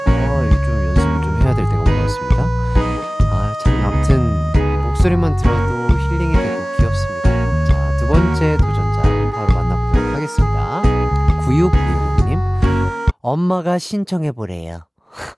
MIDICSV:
0, 0, Header, 1, 7, 480
1, 0, Start_track
1, 0, Tempo, 898204
1, 755, Time_signature, 4, 2, 24, 8
1, 7008, End_track
2, 0, Start_track
2, 0, Title_t, "Melodica"
2, 0, Program_c, 0, 22
2, 0, Note_on_c, 0, 73, 106
2, 535, Note_on_c, 0, 70, 85
2, 553, Note_off_c, 0, 73, 0
2, 771, Note_off_c, 0, 70, 0
2, 772, Note_on_c, 0, 68, 84
2, 1010, Note_off_c, 0, 68, 0
2, 1015, Note_on_c, 0, 71, 92
2, 1494, Note_on_c, 0, 75, 100
2, 1498, Note_off_c, 0, 71, 0
2, 2422, Note_off_c, 0, 75, 0
2, 2453, Note_on_c, 0, 68, 92
2, 2684, Note_on_c, 0, 66, 84
2, 2690, Note_off_c, 0, 68, 0
2, 2901, Note_off_c, 0, 66, 0
2, 2923, Note_on_c, 0, 70, 96
2, 3409, Note_on_c, 0, 73, 108
2, 3412, Note_off_c, 0, 70, 0
2, 4339, Note_off_c, 0, 73, 0
2, 4369, Note_on_c, 0, 70, 89
2, 4606, Note_on_c, 0, 68, 91
2, 4607, Note_off_c, 0, 70, 0
2, 4972, Note_off_c, 0, 68, 0
2, 4980, Note_on_c, 0, 68, 92
2, 5324, Note_on_c, 0, 70, 88
2, 5327, Note_off_c, 0, 68, 0
2, 5561, Note_on_c, 0, 68, 102
2, 5564, Note_off_c, 0, 70, 0
2, 6274, Note_off_c, 0, 68, 0
2, 6282, Note_on_c, 0, 68, 95
2, 6522, Note_on_c, 0, 66, 83
2, 6523, Note_off_c, 0, 68, 0
2, 6763, Note_off_c, 0, 66, 0
2, 6764, Note_on_c, 0, 70, 94
2, 7008, Note_off_c, 0, 70, 0
2, 7008, End_track
3, 0, Start_track
3, 0, Title_t, "Synth stab"
3, 0, Program_c, 1, 62
3, 31, Note_on_c, 1, 61, 80
3, 35, Note_on_c, 1, 66, 73
3, 38, Note_on_c, 1, 70, 99
3, 163, Note_off_c, 1, 61, 0
3, 165, Note_off_c, 1, 66, 0
3, 167, Note_off_c, 1, 70, 0
3, 515, Note_on_c, 1, 61, 83
3, 519, Note_on_c, 1, 66, 78
3, 522, Note_on_c, 1, 70, 99
3, 645, Note_off_c, 1, 61, 0
3, 647, Note_off_c, 1, 66, 0
3, 648, Note_off_c, 1, 70, 0
3, 657, Note_on_c, 1, 66, 39
3, 657, Note_on_c, 1, 70, 46
3, 695, Note_off_c, 1, 70, 0
3, 696, Note_off_c, 1, 66, 0
3, 994, Note_on_c, 1, 63, 94
3, 998, Note_on_c, 1, 68, 81
3, 1001, Note_on_c, 1, 71, 97
3, 1124, Note_off_c, 1, 63, 0
3, 1126, Note_off_c, 1, 68, 0
3, 1127, Note_off_c, 1, 71, 0
3, 1474, Note_on_c, 1, 63, 99
3, 1474, Note_on_c, 1, 68, 90
3, 1478, Note_on_c, 1, 71, 102
3, 1603, Note_off_c, 1, 63, 0
3, 1604, Note_off_c, 1, 68, 0
3, 1606, Note_off_c, 1, 71, 0
3, 1952, Note_on_c, 1, 63, 84
3, 1958, Note_on_c, 1, 68, 84
3, 1960, Note_on_c, 1, 71, 89
3, 2082, Note_off_c, 1, 63, 0
3, 2085, Note_off_c, 1, 68, 0
3, 2087, Note_off_c, 1, 71, 0
3, 2432, Note_on_c, 1, 63, 92
3, 2436, Note_on_c, 1, 68, 87
3, 2439, Note_on_c, 1, 71, 98
3, 2563, Note_off_c, 1, 63, 0
3, 2564, Note_off_c, 1, 68, 0
3, 2566, Note_off_c, 1, 71, 0
3, 2913, Note_on_c, 1, 61, 90
3, 2918, Note_on_c, 1, 66, 90
3, 2921, Note_on_c, 1, 70, 99
3, 3043, Note_off_c, 1, 61, 0
3, 3045, Note_off_c, 1, 66, 0
3, 3046, Note_off_c, 1, 70, 0
3, 3393, Note_on_c, 1, 61, 98
3, 3396, Note_on_c, 1, 66, 85
3, 3398, Note_on_c, 1, 70, 99
3, 3522, Note_off_c, 1, 61, 0
3, 3524, Note_off_c, 1, 66, 0
3, 3525, Note_off_c, 1, 70, 0
3, 3873, Note_on_c, 1, 61, 89
3, 3876, Note_on_c, 1, 66, 75
3, 3879, Note_on_c, 1, 70, 91
3, 4002, Note_off_c, 1, 61, 0
3, 4004, Note_off_c, 1, 66, 0
3, 4005, Note_off_c, 1, 70, 0
3, 4354, Note_on_c, 1, 61, 80
3, 4357, Note_on_c, 1, 66, 81
3, 4360, Note_on_c, 1, 70, 100
3, 4482, Note_off_c, 1, 61, 0
3, 4484, Note_off_c, 1, 66, 0
3, 4486, Note_off_c, 1, 70, 0
3, 4494, Note_on_c, 1, 70, 44
3, 4496, Note_on_c, 1, 66, 40
3, 4533, Note_off_c, 1, 70, 0
3, 4534, Note_off_c, 1, 66, 0
3, 4832, Note_on_c, 1, 59, 100
3, 4835, Note_on_c, 1, 63, 84
3, 4839, Note_on_c, 1, 68, 105
3, 4962, Note_off_c, 1, 59, 0
3, 4963, Note_off_c, 1, 63, 0
3, 4965, Note_off_c, 1, 68, 0
3, 5316, Note_on_c, 1, 59, 90
3, 5319, Note_on_c, 1, 63, 90
3, 5321, Note_on_c, 1, 68, 102
3, 5444, Note_off_c, 1, 59, 0
3, 5445, Note_off_c, 1, 63, 0
3, 5446, Note_off_c, 1, 68, 0
3, 5789, Note_on_c, 1, 59, 94
3, 5793, Note_on_c, 1, 63, 78
3, 5796, Note_on_c, 1, 68, 96
3, 5920, Note_off_c, 1, 59, 0
3, 5922, Note_off_c, 1, 63, 0
3, 5923, Note_off_c, 1, 68, 0
3, 6272, Note_on_c, 1, 59, 85
3, 6274, Note_on_c, 1, 63, 79
3, 6277, Note_on_c, 1, 68, 93
3, 6401, Note_off_c, 1, 59, 0
3, 6402, Note_off_c, 1, 63, 0
3, 6404, Note_off_c, 1, 68, 0
3, 6413, Note_on_c, 1, 63, 39
3, 6415, Note_on_c, 1, 68, 44
3, 6451, Note_off_c, 1, 63, 0
3, 6452, Note_off_c, 1, 68, 0
3, 6750, Note_on_c, 1, 61, 94
3, 6754, Note_on_c, 1, 66, 85
3, 6758, Note_on_c, 1, 70, 103
3, 6880, Note_off_c, 1, 61, 0
3, 6882, Note_off_c, 1, 66, 0
3, 6884, Note_off_c, 1, 70, 0
3, 7008, End_track
4, 0, Start_track
4, 0, Title_t, "Clean electric guitar"
4, 0, Program_c, 2, 27
4, 34, Note_on_c, 2, 58, 77
4, 39, Note_on_c, 2, 61, 89
4, 43, Note_on_c, 2, 66, 84
4, 135, Note_off_c, 2, 58, 0
4, 137, Note_off_c, 2, 61, 0
4, 139, Note_off_c, 2, 66, 0
4, 516, Note_on_c, 2, 58, 64
4, 521, Note_on_c, 2, 61, 76
4, 525, Note_on_c, 2, 66, 78
4, 616, Note_off_c, 2, 58, 0
4, 618, Note_off_c, 2, 61, 0
4, 620, Note_off_c, 2, 66, 0
4, 994, Note_on_c, 2, 59, 78
4, 999, Note_on_c, 2, 63, 85
4, 1004, Note_on_c, 2, 68, 90
4, 1094, Note_off_c, 2, 59, 0
4, 1097, Note_off_c, 2, 63, 0
4, 1099, Note_off_c, 2, 68, 0
4, 1473, Note_on_c, 2, 59, 75
4, 1477, Note_on_c, 2, 63, 86
4, 1480, Note_on_c, 2, 68, 85
4, 1573, Note_off_c, 2, 59, 0
4, 1575, Note_off_c, 2, 63, 0
4, 1577, Note_off_c, 2, 68, 0
4, 1954, Note_on_c, 2, 59, 77
4, 1960, Note_on_c, 2, 63, 79
4, 1963, Note_on_c, 2, 68, 78
4, 2054, Note_off_c, 2, 59, 0
4, 2057, Note_off_c, 2, 63, 0
4, 2058, Note_off_c, 2, 68, 0
4, 2092, Note_on_c, 2, 68, 57
4, 2098, Note_on_c, 2, 63, 55
4, 2102, Note_on_c, 2, 59, 52
4, 2150, Note_off_c, 2, 68, 0
4, 2153, Note_off_c, 2, 63, 0
4, 2155, Note_off_c, 2, 59, 0
4, 2427, Note_on_c, 2, 59, 75
4, 2433, Note_on_c, 2, 63, 73
4, 2438, Note_on_c, 2, 68, 78
4, 2530, Note_off_c, 2, 59, 0
4, 2533, Note_off_c, 2, 63, 0
4, 2535, Note_off_c, 2, 68, 0
4, 2905, Note_on_c, 2, 58, 70
4, 2910, Note_on_c, 2, 61, 77
4, 2916, Note_on_c, 2, 66, 78
4, 3009, Note_off_c, 2, 58, 0
4, 3011, Note_off_c, 2, 61, 0
4, 3014, Note_off_c, 2, 66, 0
4, 3389, Note_on_c, 2, 58, 76
4, 3394, Note_on_c, 2, 61, 92
4, 3399, Note_on_c, 2, 66, 86
4, 3490, Note_off_c, 2, 58, 0
4, 3493, Note_off_c, 2, 61, 0
4, 3495, Note_off_c, 2, 66, 0
4, 3868, Note_on_c, 2, 58, 75
4, 3873, Note_on_c, 2, 61, 79
4, 3876, Note_on_c, 2, 66, 84
4, 3970, Note_off_c, 2, 58, 0
4, 3973, Note_off_c, 2, 61, 0
4, 3974, Note_off_c, 2, 66, 0
4, 4345, Note_on_c, 2, 58, 76
4, 4351, Note_on_c, 2, 61, 82
4, 4354, Note_on_c, 2, 66, 86
4, 4448, Note_off_c, 2, 58, 0
4, 4451, Note_off_c, 2, 61, 0
4, 4453, Note_off_c, 2, 66, 0
4, 4828, Note_on_c, 2, 59, 80
4, 4832, Note_on_c, 2, 63, 79
4, 4838, Note_on_c, 2, 68, 86
4, 4930, Note_off_c, 2, 59, 0
4, 4932, Note_off_c, 2, 63, 0
4, 4935, Note_off_c, 2, 68, 0
4, 5309, Note_on_c, 2, 59, 67
4, 5315, Note_on_c, 2, 63, 75
4, 5320, Note_on_c, 2, 68, 85
4, 5410, Note_off_c, 2, 59, 0
4, 5413, Note_off_c, 2, 63, 0
4, 5416, Note_off_c, 2, 68, 0
4, 5788, Note_on_c, 2, 59, 82
4, 5795, Note_on_c, 2, 63, 82
4, 5799, Note_on_c, 2, 68, 84
4, 5889, Note_off_c, 2, 59, 0
4, 5893, Note_off_c, 2, 63, 0
4, 5895, Note_off_c, 2, 68, 0
4, 6269, Note_on_c, 2, 59, 68
4, 6273, Note_on_c, 2, 63, 75
4, 6279, Note_on_c, 2, 68, 74
4, 6370, Note_off_c, 2, 59, 0
4, 6372, Note_off_c, 2, 63, 0
4, 6375, Note_off_c, 2, 68, 0
4, 6746, Note_on_c, 2, 58, 73
4, 6751, Note_on_c, 2, 61, 86
4, 6755, Note_on_c, 2, 66, 87
4, 6848, Note_off_c, 2, 58, 0
4, 6851, Note_off_c, 2, 61, 0
4, 6853, Note_off_c, 2, 66, 0
4, 7008, End_track
5, 0, Start_track
5, 0, Title_t, "Fingered electric bass"
5, 0, Program_c, 3, 33
5, 43, Note_on_c, 3, 34, 93
5, 162, Note_off_c, 3, 34, 0
5, 180, Note_on_c, 3, 39, 75
5, 268, Note_off_c, 3, 39, 0
5, 278, Note_on_c, 3, 37, 88
5, 490, Note_off_c, 3, 37, 0
5, 517, Note_on_c, 3, 39, 82
5, 759, Note_on_c, 3, 32, 104
5, 767, Note_off_c, 3, 39, 0
5, 970, Note_off_c, 3, 32, 0
5, 998, Note_on_c, 3, 32, 82
5, 1119, Note_off_c, 3, 32, 0
5, 1236, Note_on_c, 3, 34, 89
5, 1571, Note_off_c, 3, 34, 0
5, 1713, Note_on_c, 3, 32, 102
5, 1836, Note_off_c, 3, 32, 0
5, 1960, Note_on_c, 3, 35, 83
5, 2080, Note_off_c, 3, 35, 0
5, 2103, Note_on_c, 3, 37, 80
5, 2189, Note_off_c, 3, 37, 0
5, 2193, Note_on_c, 3, 39, 92
5, 2407, Note_off_c, 3, 39, 0
5, 2433, Note_on_c, 3, 37, 84
5, 2646, Note_off_c, 3, 37, 0
5, 2672, Note_on_c, 3, 30, 104
5, 2886, Note_off_c, 3, 30, 0
5, 2915, Note_on_c, 3, 30, 87
5, 3036, Note_off_c, 3, 30, 0
5, 3151, Note_on_c, 3, 37, 83
5, 3365, Note_off_c, 3, 37, 0
5, 3633, Note_on_c, 3, 30, 84
5, 3755, Note_off_c, 3, 30, 0
5, 3879, Note_on_c, 3, 34, 90
5, 3998, Note_off_c, 3, 34, 0
5, 4017, Note_on_c, 3, 39, 75
5, 4105, Note_off_c, 3, 39, 0
5, 4115, Note_on_c, 3, 37, 99
5, 4327, Note_off_c, 3, 37, 0
5, 4353, Note_on_c, 3, 39, 82
5, 4597, Note_on_c, 3, 32, 96
5, 4605, Note_off_c, 3, 39, 0
5, 4808, Note_off_c, 3, 32, 0
5, 4833, Note_on_c, 3, 32, 78
5, 4955, Note_off_c, 3, 32, 0
5, 5074, Note_on_c, 3, 34, 84
5, 5409, Note_off_c, 3, 34, 0
5, 5553, Note_on_c, 3, 32, 94
5, 5675, Note_off_c, 3, 32, 0
5, 5799, Note_on_c, 3, 35, 77
5, 5918, Note_off_c, 3, 35, 0
5, 5938, Note_on_c, 3, 37, 77
5, 6025, Note_off_c, 3, 37, 0
5, 6032, Note_on_c, 3, 39, 89
5, 6245, Note_off_c, 3, 39, 0
5, 6274, Note_on_c, 3, 37, 85
5, 6486, Note_off_c, 3, 37, 0
5, 6515, Note_on_c, 3, 30, 110
5, 6727, Note_off_c, 3, 30, 0
5, 6753, Note_on_c, 3, 30, 87
5, 6874, Note_off_c, 3, 30, 0
5, 7008, End_track
6, 0, Start_track
6, 0, Title_t, "Muted clean electric guitar strokes"
6, 653, Note_on_c, 9, 29, 45
6, 706, Note_off_c, 9, 29, 0
6, 2568, Note_on_c, 9, 29, 44
6, 2621, Note_off_c, 9, 29, 0
6, 6403, Note_on_c, 9, 29, 44
6, 6457, Note_off_c, 9, 29, 0
6, 7008, End_track
7, 0, Start_track
7, 0, Title_t, "Drums"
7, 38, Note_on_c, 9, 46, 46
7, 39, Note_on_c, 9, 36, 81
7, 91, Note_off_c, 9, 46, 0
7, 93, Note_off_c, 9, 36, 0
7, 275, Note_on_c, 9, 36, 116
7, 275, Note_on_c, 9, 44, 61
7, 282, Note_on_c, 9, 37, 106
7, 328, Note_off_c, 9, 36, 0
7, 328, Note_off_c, 9, 44, 0
7, 335, Note_off_c, 9, 37, 0
7, 511, Note_on_c, 9, 42, 73
7, 513, Note_on_c, 9, 36, 88
7, 518, Note_on_c, 9, 64, 63
7, 565, Note_off_c, 9, 42, 0
7, 567, Note_off_c, 9, 36, 0
7, 571, Note_off_c, 9, 64, 0
7, 754, Note_on_c, 9, 36, 103
7, 758, Note_on_c, 9, 64, 77
7, 807, Note_off_c, 9, 36, 0
7, 811, Note_off_c, 9, 64, 0
7, 992, Note_on_c, 9, 42, 75
7, 993, Note_on_c, 9, 36, 83
7, 996, Note_on_c, 9, 64, 75
7, 1045, Note_off_c, 9, 42, 0
7, 1047, Note_off_c, 9, 36, 0
7, 1049, Note_off_c, 9, 64, 0
7, 1232, Note_on_c, 9, 36, 116
7, 1232, Note_on_c, 9, 63, 46
7, 1240, Note_on_c, 9, 37, 114
7, 1285, Note_off_c, 9, 36, 0
7, 1285, Note_off_c, 9, 63, 0
7, 1293, Note_off_c, 9, 37, 0
7, 1471, Note_on_c, 9, 63, 52
7, 1472, Note_on_c, 9, 36, 86
7, 1475, Note_on_c, 9, 46, 72
7, 1524, Note_off_c, 9, 63, 0
7, 1525, Note_off_c, 9, 36, 0
7, 1528, Note_off_c, 9, 46, 0
7, 1615, Note_on_c, 9, 37, 57
7, 1669, Note_off_c, 9, 37, 0
7, 1709, Note_on_c, 9, 36, 91
7, 1710, Note_on_c, 9, 44, 57
7, 1715, Note_on_c, 9, 64, 68
7, 1763, Note_off_c, 9, 36, 0
7, 1763, Note_off_c, 9, 44, 0
7, 1768, Note_off_c, 9, 64, 0
7, 1949, Note_on_c, 9, 42, 68
7, 1955, Note_on_c, 9, 36, 86
7, 2003, Note_off_c, 9, 42, 0
7, 2008, Note_off_c, 9, 36, 0
7, 2190, Note_on_c, 9, 36, 109
7, 2195, Note_on_c, 9, 37, 104
7, 2244, Note_off_c, 9, 36, 0
7, 2249, Note_off_c, 9, 37, 0
7, 2427, Note_on_c, 9, 42, 73
7, 2429, Note_on_c, 9, 36, 96
7, 2436, Note_on_c, 9, 64, 58
7, 2480, Note_off_c, 9, 42, 0
7, 2483, Note_off_c, 9, 36, 0
7, 2489, Note_off_c, 9, 64, 0
7, 2670, Note_on_c, 9, 36, 104
7, 2674, Note_on_c, 9, 64, 75
7, 2724, Note_off_c, 9, 36, 0
7, 2728, Note_off_c, 9, 64, 0
7, 2905, Note_on_c, 9, 42, 76
7, 2910, Note_on_c, 9, 36, 84
7, 2913, Note_on_c, 9, 64, 76
7, 2959, Note_off_c, 9, 42, 0
7, 2963, Note_off_c, 9, 36, 0
7, 2967, Note_off_c, 9, 64, 0
7, 3149, Note_on_c, 9, 36, 112
7, 3151, Note_on_c, 9, 63, 44
7, 3157, Note_on_c, 9, 37, 108
7, 3202, Note_off_c, 9, 36, 0
7, 3205, Note_off_c, 9, 63, 0
7, 3211, Note_off_c, 9, 37, 0
7, 3389, Note_on_c, 9, 36, 85
7, 3389, Note_on_c, 9, 46, 72
7, 3391, Note_on_c, 9, 63, 60
7, 3442, Note_off_c, 9, 36, 0
7, 3442, Note_off_c, 9, 46, 0
7, 3445, Note_off_c, 9, 63, 0
7, 3629, Note_on_c, 9, 36, 95
7, 3632, Note_on_c, 9, 44, 56
7, 3637, Note_on_c, 9, 64, 70
7, 3682, Note_off_c, 9, 36, 0
7, 3686, Note_off_c, 9, 44, 0
7, 3690, Note_off_c, 9, 64, 0
7, 3871, Note_on_c, 9, 42, 63
7, 3875, Note_on_c, 9, 36, 85
7, 3925, Note_off_c, 9, 42, 0
7, 3929, Note_off_c, 9, 36, 0
7, 4111, Note_on_c, 9, 36, 101
7, 4118, Note_on_c, 9, 37, 113
7, 4164, Note_off_c, 9, 36, 0
7, 4172, Note_off_c, 9, 37, 0
7, 4351, Note_on_c, 9, 36, 90
7, 4351, Note_on_c, 9, 42, 74
7, 4355, Note_on_c, 9, 64, 59
7, 4404, Note_off_c, 9, 36, 0
7, 4404, Note_off_c, 9, 42, 0
7, 4408, Note_off_c, 9, 64, 0
7, 4592, Note_on_c, 9, 36, 108
7, 4592, Note_on_c, 9, 64, 78
7, 4645, Note_off_c, 9, 36, 0
7, 4646, Note_off_c, 9, 64, 0
7, 4829, Note_on_c, 9, 42, 76
7, 4831, Note_on_c, 9, 36, 86
7, 4831, Note_on_c, 9, 64, 72
7, 4882, Note_off_c, 9, 42, 0
7, 4884, Note_off_c, 9, 36, 0
7, 4885, Note_off_c, 9, 64, 0
7, 5069, Note_on_c, 9, 36, 108
7, 5073, Note_on_c, 9, 63, 48
7, 5080, Note_on_c, 9, 37, 112
7, 5123, Note_off_c, 9, 36, 0
7, 5127, Note_off_c, 9, 63, 0
7, 5133, Note_off_c, 9, 37, 0
7, 5310, Note_on_c, 9, 36, 84
7, 5311, Note_on_c, 9, 46, 72
7, 5311, Note_on_c, 9, 63, 56
7, 5363, Note_off_c, 9, 36, 0
7, 5364, Note_off_c, 9, 63, 0
7, 5365, Note_off_c, 9, 46, 0
7, 5549, Note_on_c, 9, 36, 94
7, 5552, Note_on_c, 9, 64, 69
7, 5553, Note_on_c, 9, 44, 59
7, 5603, Note_off_c, 9, 36, 0
7, 5605, Note_off_c, 9, 64, 0
7, 5606, Note_off_c, 9, 44, 0
7, 5791, Note_on_c, 9, 42, 60
7, 5795, Note_on_c, 9, 36, 83
7, 5844, Note_off_c, 9, 42, 0
7, 5848, Note_off_c, 9, 36, 0
7, 6030, Note_on_c, 9, 36, 112
7, 6038, Note_on_c, 9, 37, 113
7, 6083, Note_off_c, 9, 36, 0
7, 6091, Note_off_c, 9, 37, 0
7, 6270, Note_on_c, 9, 36, 102
7, 6270, Note_on_c, 9, 46, 75
7, 6273, Note_on_c, 9, 64, 61
7, 6324, Note_off_c, 9, 36, 0
7, 6324, Note_off_c, 9, 46, 0
7, 6327, Note_off_c, 9, 64, 0
7, 6510, Note_on_c, 9, 36, 114
7, 6510, Note_on_c, 9, 44, 60
7, 6515, Note_on_c, 9, 64, 79
7, 6563, Note_off_c, 9, 44, 0
7, 6564, Note_off_c, 9, 36, 0
7, 6568, Note_off_c, 9, 64, 0
7, 6744, Note_on_c, 9, 42, 70
7, 6749, Note_on_c, 9, 36, 86
7, 6754, Note_on_c, 9, 64, 70
7, 6798, Note_off_c, 9, 42, 0
7, 6802, Note_off_c, 9, 36, 0
7, 6808, Note_off_c, 9, 64, 0
7, 6988, Note_on_c, 9, 36, 108
7, 7008, Note_off_c, 9, 36, 0
7, 7008, End_track
0, 0, End_of_file